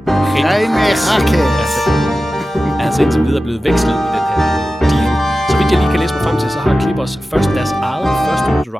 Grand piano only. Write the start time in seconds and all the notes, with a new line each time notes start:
0.07 G1 G2 D#3 G3 C4 G4
0.74 C2 C3 D#3 G3 C4 G4
1.03 B1
1.07 C2
1.13 C#2
1.17 D2 D3 G3 A#3 G4
1.86 D2 D3 G3 A#3 G4
2.54 D2 D3 G3 A#3 G4
2.84 C2
2.88 C#2
2.94 D2
2.99 D#2 D#3 G3 A#3 G4
3.67 A#1 A#2 D#3 G3 A#3 G4
4.37 D#2 D#3 G3 A#3 G4
4.81 D2 D3 G3 A#3 G4
5.49 D2 D3 G3 A#3 G4
5.72 D2 D3 F#3 A3 F#4
6.20 A1 A2 D3 F#3 A3 F#4
6.65 C2 C3 D#3 G3 C4 G4
7.35 G1 G2 D#3 G3 C4 G4
8.02 C2 C3 D#3 G3 C4 G4
8.31 B1
8.37 C2
8.42 C#2
8.47 D2 D3 F#3 A3 F#4